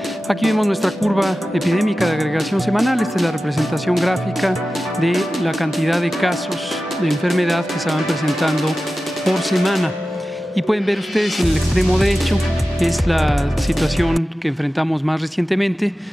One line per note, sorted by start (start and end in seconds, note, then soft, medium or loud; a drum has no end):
0.00 0.41 E3 medium
0.00 1.98 G3 medium
0.00 0.41 B3 medium
0.00 0.41 D4 medium
0.00 8.24 D4 medium
0.00 0.41 E4 medium
0.00 1.98 E4 medium
0.00 0.41 G4 medium
0.00 0.42 G4 medium
0.00 1.98 B4 medium
0.00 0.41 D5 medium
0.00 0.43 D5 medium
0.00 riser medium
0.04 snare soft
0.04 closed hi-hat medium
0.14 0.33 D5 medium
0.24 closed hi-hat medium
0.42 0.99 E3 medium
0.42 1.00 B3 medium
0.42 1.39 B3 medium
0.42 1.39 D4 medium
0.42 1.39 E4 medium
0.42 1.39 G4 medium
0.42 1.01 G4 medium
0.42 0.62 B4 medium
0.42 1.39 D5 medium
0.42 snare soft
0.42 closed hi-hat medium
0.46 1.01 D5 medium
0.63 closed hi-hat medium
0.73 0.92 B4 medium
0.83 snare medium
0.83 closed hi-hat medium
1.01 1.97 E3 medium
1.01 1.98 B3 medium
1.01 1.99 G4 medium
1.01 1.15 C5 medium
1.01 closed hi-hat medium
1.05 1.99 D5 loud
1.22 1.47 D5 medium
1.22 snare medium
1.22 closed hi-hat medium
1.42 1.69 B3 medium
1.42 1.69 D4 medium
1.42 1.69 E4 medium
1.42 1.69 G4 medium
1.42 1.69 B4 medium
1.42 closed hi-hat medium
1.61 1.86 D5 medium
1.61 snare medium
1.61 closed hi-hat medium
1.71 1.98 B3 loud
1.71 1.98 D4 medium
1.71 1.98 E4 medium
1.71 1.98 G4 medium
1.71 1.98 D5 loud
1.81 closed hi-hat medium
1.99 2.56 B2 medium
1.99 5.11 A3 medium
1.99 2.57 B3 medium
1.99 2.96 B3 medium
1.99 2.96 D4 medium
1.99 5.11 F#4 medium
1.99 2.96 F#4 medium
1.99 2.96 A4 medium
1.99 2.57 A4 medium
1.99 5.11 B4 medium
1.99 2.96 D5 loud
1.99 2.19 F#5 loud
1.99 snare medium
1.99 closed hi-hat medium
2.03 2.58 D5 medium
2.20 closed hi-hat medium
2.40 snare medium
2.40 closed hi-hat medium
2.57 3.54 B2 medium
2.57 3.55 B3 medium
2.57 3.56 A4 medium
2.57 3.56 D5 medium
2.57 2.78 F#5 medium
2.57 closed hi-hat medium
2.79 snare medium
2.79 closed hi-hat medium
2.89 3.01 F#5 medium
2.99 3.55 B3 medium
2.99 3.55 D4 medium
2.99 3.55 F#4 medium
2.99 3.55 A4 medium
2.99 3.55 D5 medium
2.99 closed hi-hat medium
3.08 3.21 G5 medium
3.18 snare medium
3.18 closed hi-hat medium
3.28 3.47 F#5 medium
3.38 closed hi-hat medium
3.56 4.13 B2 medium
3.56 4.14 B3 medium
3.56 4.53 B3 medium
3.56 4.53 D4 medium
3.56 4.53 F#4 medium
3.56 4.53 A4 medium
3.56 4.14 A4 medium
3.56 4.53 D5 medium
3.56 4.15 D5 medium
3.56 3.76 E5 medium
3.56 snare medium
3.56 closed hi-hat medium
3.77 closed hi-hat medium
3.87 4.05 E5 medium
3.97 snare medium
3.97 closed hi-hat medium
4.15 4.52 B2 medium
4.15 4.53 B3 medium
4.15 4.54 A4 medium
4.15 4.54 D5 loud
4.15 4.29 F#5 medium
4.15 closed hi-hat medium
4.36 4.61 F#5 medium
4.36 snare medium
4.36 closed hi-hat medium
4.54 5.11 B2 medium
4.54 5.12 B3 medium
4.54 4.83 B3 medium
4.54 4.83 D4 medium
4.54 4.83 F#4 medium
4.54 4.83 A4 medium
4.54 5.12 A4 medium
4.54 4.83 B4 medium
4.54 5.13 D5 loud
4.54 closed hi-hat medium
4.75 5.00 A5 medium
4.75 snare medium
4.75 closed hi-hat medium
4.85 5.12 B3 loud
4.85 5.12 D4 medium
4.85 5.12 F#4 medium
4.85 5.12 A4 medium
4.85 5.12 D5 loud
4.95 closed hi-hat medium
5.14 8.25 G3 medium
5.14 6.10 B3 loud
5.14 6.10 D4 medium
5.14 5.44 D4 medium
5.14 6.10 E4 medium
5.14 8.25 E4 medium
5.14 6.10 G4 medium
5.14 8.25 B4 medium
5.14 6.10 D5 loud
5.14 5.33 D5 loud
5.14 snare medium
5.14 closed hi-hat medium
5.24 6.02 E5 medium
5.34 5.83 G4 medium
5.34 snare medium
5.34 closed hi-hat medium
5.44 5.92 D4 medium
5.54 5.63 E4 medium
5.54 snare medium
5.54 closed hi-hat medium
5.64 6.32 E4 medium
5.73 6.51 D5 medium
5.73 5.92 D5 medium
5.73 snare medium
5.73 open hi-hat medium
5.83 6.12 G4 loud
5.93 6.22 D4 medium
5.93 snare medium
5.93 closed hi-hat medium
6.03 6.15 D5 medium
6.03 6.81 E5 medium
6.12 6.69 B3 medium
6.12 6.69 D4 medium
6.12 6.69 E4 medium
6.12 6.69 G4 medium
6.12 6.61 G4 medium
6.12 6.69 D5 medium
6.12 snare medium
6.12 closed hi-hat medium
6.22 6.71 D4 medium
6.22 6.35 E5 medium
6.32 6.42 E4 medium
6.32 snare medium
6.32 closed hi-hat medium
6.42 7.10 E4 medium
6.42 6.60 D5 medium
6.52 7.30 D5 medium
6.52 snare medium
6.52 closed hi-hat medium
6.61 6.91 G4 loud
6.71 7.67 B3 medium
6.71 7.67 D4 medium
6.71 7.01 D4 medium
6.71 7.67 E4 medium
6.71 7.67 G4 medium
6.71 6.90 B4 medium
6.71 7.67 D5 loud
6.71 snare medium
6.71 closed hi-hat medium
6.81 7.59 E5 medium
6.91 7.40 G4 medium
6.91 snare medium
6.91 closed hi-hat medium
7.00 7.49 D4 medium
7.00 7.19 B4 medium
7.11 7.20 E4 medium
7.11 snare medium
7.11 closed hi-hat medium
7.20 7.88 E4 medium
7.30 7.42 C5 medium
7.30 8.08 D5 medium
7.30 snare medium
7.30 open hi-hat loud
7.40 7.69 G4 loud
7.49 7.79 D4 medium
7.49 7.74 D5 medium
7.49 snare medium
7.49 closed hi-hat medium
7.59 9.32 E5 medium
7.69 7.96 B3 medium
7.69 7.96 D4 medium
7.69 7.96 E4 medium
7.69 8.18 G4 medium
7.69 7.96 G4 medium
7.69 7.96 B4 medium
7.69 snare medium
7.69 closed hi-hat medium
7.79 8.27 D4 medium
7.89 7.98 E4 medium
7.89 8.14 D5 medium
7.89 snare medium
7.89 closed hi-hat medium
7.99 8.26 B3 loud
7.99 8.26 D4 medium
7.99 10.60 E4 medium
7.99 8.26 E4 medium
7.99 8.26 G4 medium
7.99 8.26 D5 loud
8.08 8.86 D5 medium
8.08 snare medium
8.08 closed hi-hat medium
8.18 8.44 G4 loud
8.28 9.83 A3 medium
8.28 9.24 C4 loud
8.28 8.57 D4 medium
8.28 9.24 D4 medium
8.28 9.83 D4 medium
8.28 9.24 F#4 medium
8.28 9.83 F#4 medium
8.28 9.24 A4 medium
8.28 9.83 C5 medium
8.28 8.46 D5 loud
8.28 9.24 D5 loud
8.28 snare medium
8.28 closed hi-hat medium
8.38 9.16 F#5 medium
8.38 snare medium
8.48 8.96 A4 medium
8.48 snare medium
8.48 closed hi-hat medium
8.57 9.06 D4 medium
8.57 snare medium
8.67 8.77 F#4 medium
8.67 snare loud
8.67 closed hi-hat medium
8.77 9.45 F#4 medium
8.77 snare medium
8.87 9.05 D5 medium
8.87 9.65 D5 medium
8.87 snare medium
8.87 open hi-hat loud
8.97 9.26 A4 loud
8.97 snare medium
9.06 9.36 D4 medium
9.06 snare loud
9.06 closed hi-hat medium
9.16 9.29 D5 medium
9.16 10.77 F#5 medium
9.16 snare medium
9.26 9.83 C4 medium
9.26 9.83 D4 medium
9.26 9.83 F#4 medium
9.26 9.83 A4 medium
9.26 9.75 A4 medium
9.26 9.83 D5 medium
9.26 snare loud
9.26 closed hi-hat medium
9.36 11.42 D4 medium
9.36 9.48 E5 medium
9.36 snare medium
9.45 9.55 F#4 medium
9.45 snare loud
9.45 closed hi-hat medium
9.56 11.97 F#4 medium
9.56 9.74 D5 medium
9.56 snare medium
9.65 11.50 D5 medium
9.65 snare loud
9.65 closed hi-hat medium
9.75 11.95 A4 loud
9.75 snare medium
9.85 10.04 C5 loud
10.14 10.33 C5 loud
10.44 10.56 B4 medium
10.64 10.88 F#4 medium
10.64 reverse cymbal medium
11.03 11.27 F#4 medium
11.13 high tom medium
11.22 mid tom medium
11.32 snare medium
11.42 12.97 E1 medium
11.42 12.38 B3 loud
11.42 12.38 D4 medium
11.42 11.51 D4 medium
11.42 12.38 E4 medium
11.42 12.38 G4 medium
11.42 12.38 D5 loud
11.42 11.60 D5 loud
11.42 kick loud
11.42 closed hi-hat medium
11.42 crash loud
11.42 downlifter medium
11.52 12.20 D4 medium
11.62 11.81 B4 medium
11.62 closed hi-hat medium
11.72 12.00 E4 medium
11.72 kick loud
11.81 12.10 B4 medium
11.81 closed hi-hat medium
11.91 12.69 G4 medium
12.01 12.49 E4 medium
12.01 12.19 D5 loud
12.01 kick loud
12.01 open hi-hat medium
12.06 closed hi-hat medium
12.11 12.40 B4 medium
12.11 closed hi-hat medium
12.16 closed hi-hat medium
12.20 12.30 D4 medium
12.20 snare loud
12.20 closed hi-hat medium
12.30 12.98 D4 medium
12.30 12.42 D5 medium
12.40 12.96 B3 medium
12.40 12.96 D4 medium
12.40 12.96 E4 medium
12.40 12.96 G4 medium
12.40 12.59 B4 medium
12.40 12.96 D5 medium
12.40 closed hi-hat medium
12.50 12.79 E4 medium
12.50 12.62 E5 medium
12.59 12.89 B4 medium
12.59 kick medium
12.59 closed hi-hat medium
12.69 13.47 G4 medium
12.69 12.88 D5 medium
12.79 13.28 E4 medium
12.79 closed hi-hat medium
12.84 closed hi-hat medium
12.89 13.18 B4 medium
12.89 closed hi-hat medium
12.94 closed hi-hat medium
12.98 14.18 E1 medium
12.98 13.94 B3 medium
12.98 13.94 D4 medium
12.98 13.08 D4 medium
12.98 13.94 E4 medium
12.98 13.94 G4 medium
12.98 13.17 B4 loud
12.98 13.94 D5 loud
12.98 kick loud
12.98 closed hi-hat medium
13.09 13.76 D4 medium
13.18 13.37 B4 medium
13.18 closed hi-hat medium
13.28 13.57 E4 medium
13.28 13.47 B4 loud
13.28 kick loud
13.38 13.67 B4 medium
13.38 closed hi-hat medium
13.48 14.18 G4 medium
13.57 14.06 E4 medium
13.57 13.70 C5 medium
13.57 kick loud
13.57 snare medium
13.57 open hi-hat medium
13.62 closed hi-hat medium
13.67 13.96 B4 medium
13.67 closed hi-hat soft
13.72 closed hi-hat medium
13.77 13.86 D4 medium
13.77 14.02 D5 loud
13.77 snare loud
13.77 closed hi-hat medium
13.87 14.18 D4 medium
13.96 14.18 B3 medium
13.96 14.18 D4 medium
13.96 14.18 E4 medium
13.96 14.18 G4 medium
13.96 14.16 B4 medium
13.96 14.18 B4 medium
13.96 kick medium
13.96 closed hi-hat medium
14.07 14.18 E4 medium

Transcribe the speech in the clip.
Aquí vemos nuestra curva epidémica de agregación semanal. Esta es la representación gráfica de la cantidad de casos de enfermedad que se van presentando por semana. Y pueden ver ustedes en el extremo derecho es la situación que enfrentamos más recientemente,